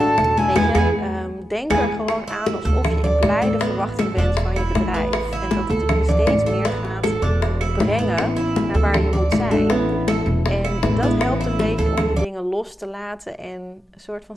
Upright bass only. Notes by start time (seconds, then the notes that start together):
Already playing: A1
0.17 E1
0.56 E2
0.74 E2
1.70 E2
2.65 D2
3.23 A1
4.17 E1
4.74 A1
5.70 D2
6.26 A1
7.22 E1
7.79 A1
8.74 D2
9.31 A1
10.26 E1
10.83 A1
11.78 D2